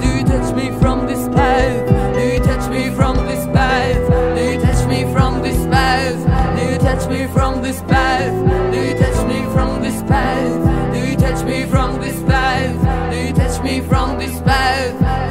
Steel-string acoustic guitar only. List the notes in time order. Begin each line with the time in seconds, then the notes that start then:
Already playing: B3
0.04 B2 D#4
0.53 D#5
0.83 B3
1.32 D#4
1.37 B4
1.60 B2
1.87 G4
2.14 B4
2.38 B3 D#4
3.15 E2 D5
3.64 E4
3.69 B4
3.93 E3
4.41 E4
4.46 B4
4.72 B2
5.56 E3 G#4
6.40 E2 B3
7.89 E4
8.18 F#4
8.82 B4
9.15 F2 A3 C5
9.79 A3
10.19 E2 E3
10.24 B3 E4 G#4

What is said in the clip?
Do you touch me from this path? Do you touch me from this path? Do you touch me from this path? Do you touch me from this path? Do you touch me from this path? Do you touch me from this path? Do you touch me from this path?